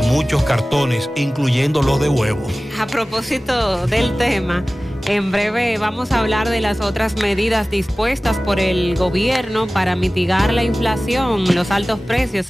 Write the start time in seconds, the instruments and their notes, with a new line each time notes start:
Already playing: analog synth bass C#2, grand piano E3 B3 D#4 G#4 D#5
0.02 closed hi-hat
0.39 grand piano E4 C#5, kick, closed hi-hat
0.76 grand piano E4 B4
1.81 analog synth bass C#2, grand piano C#3 A3 E4, kick, closed hi-hat
1.85 grand piano F#4 B4
2.17 closed hi-hat
2.54 closed hi-hat
2.88 closed hi-hat
2.92 finger snap
3.26 closed hi-hat
3.60 analog synth bass G#1, kick, closed hi-hat
3.96 analog synth bass C#2, grand piano C#3 G#3 D#4, kick, closed hi-hat
4.01 grand piano E4 B4
4.31 closed hi-hat
4.68 analog synth bass B1, kick, closed hi-hat
5.03 analog synth bass F#2, closed hi-hat
5.07 finger snap
5.40 analog synth bass F#2, closed hi-hat
5.75 closed hi-hat
6.10 analog synth bass C#2, grand piano C#3 A3 E4 F#4, kick, closed hi-hat
6.15 grand piano B4
6.45 closed hi-hat
6.82 closed hi-hat
7.17 closed hi-hat
7.21 finger snap
7.54 closed hi-hat
7.89 analog synth bass G#1, kick, closed hi-hat
8.23 analog synth bass C#2, grand piano C#3 G#3 D#4, kick, closed hi-hat
8.27 grand piano E4 B4
8.59 closed hi-hat
8.96 analog synth bass B1, kick, closed hi-hat
9.31 closed hi-hat
9.35 finger snap
9.69 analog synth bass F#2, closed hi-hat
10.03 kick, closed hi-hat
10.38 analog synth bass C#2, grand piano C#3 A3 D#4, kick, closed hi-hat
10.43 grand piano F#4 B4
10.48 grand piano E4
10.74 closed hi-hat
11.11 analog synth bass B1, closed hi-hat
11.46 closed hi-hat
11.50 snare
11.83 closed hi-hat
12.18 kick, closed hi-hat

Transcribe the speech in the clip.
muchos cartones, incluyendo los de huevo. A propósito del tema, en breve vamos a hablar de las otras medidas dispuestas por el gobierno para mitigar la inflación, los altos precios,